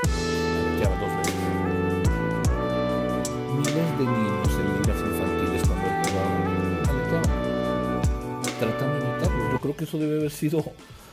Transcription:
0.03 tuba E2, tine electric piano E3 B3 D4 F#4, analog synth pad A4 F#5 A5 D6, flugelhorn A4, kick, closed hi-hat, crash
0.07 tine electric piano G4 A4
0.84 tuba F#2, flugelhorn G4, kick, closed hi-hat
1.23 tuba F#2, tine electric piano E3 B3 D4 F#5, closed hi-hat
1.28 tine electric piano G4 B4, snare
1.65 flugelhorn A4
2.05 tuba A1, flugelhorn B4, kick, closed hi-hat
2.43 tuba B1, tine electric piano B2 B3 C4, analog synth pad A4 F#5 B5, flugelhorn D5, kick, closed hi-hat
2.47 tine electric piano F#4 A4
2.52 tine electric piano D4
3.25 tuba D2, closed hi-hat
3.62 tine electric piano B2 A3 D4, flugelhorn D5, closed hi-hat
3.67 tine electric piano F#4 A4, snare
3.75 tine electric piano A4
4.06 flugelhorn C5
4.44 tuba D2, flugelhorn B4, kick, closed hi-hat
4.82 tuba E2, tine electric piano E3 B3 D4 F#4, analog synth pad A4 A5, flugelhorn A4, kick, closed hi-hat
4.87 tine electric piano G4 A4
5.64 tuba F#2, flugelhorn G4, kick, closed hi-hat
6.02 tuba F#2, tine electric piano E3 B3 D4 F#5, closed hi-hat
6.06 tine electric piano G4 B4, snare
6.46 flugelhorn A4
6.84 tuba A1, flugelhorn B4, kick, closed hi-hat
7.22 tuba B1, tine electric piano B2 B3 D4, analog synth pad B4 F#5, flugelhorn D5, kick, closed hi-hat
7.27 tine electric piano F#4 A4
8.03 tuba D2, kick, closed hi-hat
8.42 tine electric piano B2 B3 D4, closed hi-hat
8.46 tine electric piano F#4 A4, flugelhorn D5, snare
9.24 tuba D2, flugelhorn B4, kick, closed hi-hat

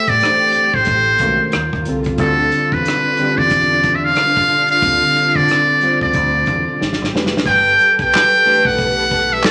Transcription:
Already playing: string section A3 C4 G4, muted trumpet E5
0.07 fingered electric bass A2, muted trumpet D5, kick, closed hi-hat
0.20 tine electric piano E3 A3 D4 G4 C5, cross-stick, closed hi-hat
0.52 muted fingered electric bass stroke, closed hi-hat
0.74 fingered electric bass A1, muted trumpet C5, kick
0.85 fingered electric bass A1, kick, closed hi-hat
1.18 fingered electric bass B1, tine electric piano D#3 G#3 C#4 F#4, kick, closed hi-hat
1.23 tine electric piano A#4
1.52 fingered electric bass D#2, string section A#2 A#3 F4, cross-stick, closed hi-hat
1.73 fingered electric bass D#2, kick
1.85 fingered electric bass C2, tine electric piano D3 G3 C4 F4 A4, closed hi-hat
2.04 kick, closed hi-hat
2.18 fingered electric bass D2, string section D3 C4 D4, tine electric piano D3 G3 C4 F4, muted trumpet A4, kick, closed hi-hat
2.22 tine electric piano A4
2.52 closed hi-hat
2.72 fingered electric bass E2, muted trumpet B4, kick
2.85 cross-stick, closed hi-hat
3.17 tine electric piano D3 G3 C4 F4, muted fingered electric bass stroke, closed hi-hat
3.21 tine electric piano G4
3.38 fingered electric bass E2, muted trumpet D5, kick
3.50 kick, closed hi-hat
3.83 kick, closed hi-hat
3.95 muted trumpet E5
4.04 muted trumpet F5
4.15 cross-stick, closed hi-hat
4.37 kick
4.49 closed hi-hat
4.68 muted trumpet F5, closed hi-hat
4.81 fingered electric bass D2, tine electric piano D3 G3 C4 F4 A4, kick, closed hi-hat
5.15 muted fingered electric bass stroke, closed hi-hat
5.35 fingered electric bass D3, muted trumpet D5, kick
5.48 cross-stick, closed hi-hat
5.81 tine electric piano D3 G3 C4 F4 C5, muted fingered electric bass stroke, closed hi-hat
6.01 fingered electric bass D2, muted trumpet D5, kick
6.13 fingered electric bass D2, kick, closed hi-hat
6.46 fingered electric bass E2, kick, closed hi-hat
6.80 fingered electric bass G#1, string section G3 G4, snare
6.93 snare
7.02 fingered electric bass G#1, snare
7.14 fingered electric bass F1, tine electric piano E3 A3 D4 G4 B4, snare
7.26 snare
7.37 snare
7.43 fingered electric bass G1, string section G3 G4 A4 B4, muted trumpet G5, kick, splash
7.79 closed hi-hat
7.99 fingered electric bass B1, muted trumpet G5, kick, closed hi-hat
8.12 snare, clap, closed hi-hat
8.45 tine electric piano E3 A3 D4 G4 B4, muted fingered electric bass stroke, closed hi-hat
8.65 fingered electric bass B1, muted trumpet F#5, kick
8.78 kick, closed hi-hat
9.11 kick, closed hi-hat
9.33 muted trumpet E5
9.43 muted trumpet D5, snare, clap, closed hi-hat

